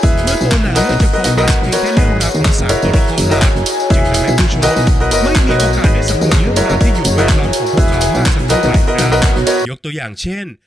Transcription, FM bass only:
X:1
M:4/4
L:1/16
Q:"Swing 16ths" 1/4=124
K:B
V:1 name="FM bass" clef=bass
E,,,3 B,,, z B,,, z B,,, z2 B,,,3 B,,, z2 | G,,,3 D,, z F,,, z F,,, z2 F,,,3 F,,, z2 | E,,,3 B,,, z B,,, z B,,,3 F,,,3 B,,,3 | G,,,3 D,, z F,,, z F,,, z2 F,,,3 F,,, z2 |
E,,,3 B,,, z B,,, z B,,, z2 B,,,3 B,,, z2 |]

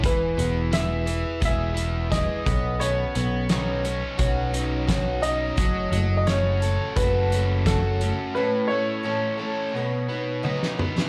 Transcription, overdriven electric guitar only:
X:1
M:4/4
L:1/8
Q:1/4=86
K:Bmix
V:1 name="Overdriven electric guitar"
E, B, E B G E G B, | B, B, D c F D F D | F, F, C A F C F C | A,, A, C A B,, B, D B, |]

